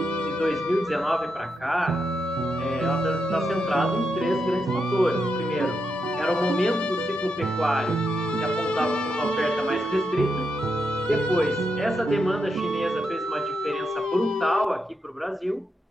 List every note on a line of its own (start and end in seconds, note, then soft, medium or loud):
0.00 1.84 E2 medium
0.00 1.84 G3 soft
0.00 1.84 D4 soft
0.00 1.84 E4 soft
0.00 1.38 B4 loud
0.00 0.39 D6 medium
0.41 0.89 D6 medium
0.87 1.55 E6 medium
1.80 1.88 F#6 medium
1.86 4.64 E2 medium
1.86 4.64 C#5 loud
1.86 2.60 E6 medium
2.36 4.18 B2 soft
2.58 2.79 D6 medium
2.80 3.73 E3 soft
2.80 3.30 E6 medium
3.28 4.64 G3 medium
3.28 3.76 D6 medium
3.74 4.65 E3 soft
3.74 4.23 C#6 medium
4.21 4.66 B3 medium
4.21 4.67 B5 medium
4.67 7.38 B2 medium
4.67 5.62 B4 loud
4.67 5.16 D6 medium
5.15 6.93 F#3 medium
5.15 5.60 B5 medium
5.60 6.48 D4 medium
5.60 7.42 D5 loud
5.60 5.85 B5 medium
5.84 5.91 C#6 soft
5.90 6.15 B5 medium
6.03 7.37 F#4 medium
6.14 6.23 A5 soft
6.22 6.52 B5 medium
6.49 7.39 D4 soft
6.98 7.41 B4 medium
7.41 10.11 A2 medium
7.41 10.18 A4 loud
7.41 8.08 E6 medium
7.88 9.66 E3 medium
8.07 8.30 D6 medium
8.29 9.22 A3 medium
8.29 8.70 E6 medium
8.70 9.19 D6 medium
8.70 8.73 E6 medium
8.80 10.13 B3 medium
9.17 9.65 C#6 medium
9.23 10.13 A3 medium
9.66 10.14 C#6 medium
9.70 10.14 E4 medium
10.12 10.60 D6 medium
10.17 13.00 D2 medium
10.17 12.07 B4 loud
10.59 12.51 A2 soft
10.59 11.07 E6 medium
11.06 12.05 D3 soft
11.06 12.04 F#6 medium
11.58 12.99 F#3 medium
12.06 13.00 D3 soft
12.06 13.00 A4 medium
12.55 13.01 A3 medium
12.55 13.06 C#6 medium
13.04 14.64 G4 medium
13.04 13.74 E6 medium
13.73 13.98 C#6 medium
13.97 14.64 B5 medium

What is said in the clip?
de 2019 para cá, é, ela está tá centrada em três grandes fatores. O primeiro era o momento do ciclo pecuário, que apontava para uma oferta mais restrita. Depois, essa demanda chinesa fez uma diferença brutal aqui para o Brasil